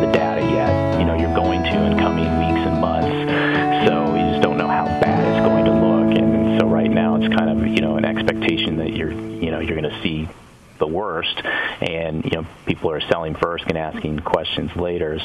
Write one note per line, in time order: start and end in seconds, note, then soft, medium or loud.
0.00 0.37 A1 medium
0.00 0.98 A3 medium
0.00 0.14 C#4 medium
0.00 0.41 E4 medium
0.15 0.65 C#4 medium
0.41 0.65 B1 medium
0.41 1.44 E4 medium
0.66 0.90 F#1 medium
0.66 0.99 C#4 medium
0.92 3.02 E2 medium
1.19 2.22 B3 soft
1.44 1.96 E4 medium
1.71 3.08 G#3 soft
1.97 2.48 E4 medium
2.23 2.74 B3 soft
2.49 3.08 E4 medium
2.75 3.07 B3 soft
3.02 5.11 D3 medium
3.29 4.32 D4 medium
3.55 4.06 F#4 medium
3.81 5.16 A3 soft
4.07 4.58 F#4 medium
4.33 4.84 D4 soft
4.59 5.17 F#4 medium
4.86 5.17 D4 soft
5.06 9.95 A2 medium
5.12 10.01 E3 medium
5.16 10.06 A3 medium
5.21 10.10 C#4 medium
5.21 10.14 E4 medium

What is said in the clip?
the data yet. You know, you're going to in coming weeks and months. So you just don't know how bad it's going to look, and so right now it's kind of you know an expectation that you're you know you're going to see the worst, and you know people are selling first and asking questions later.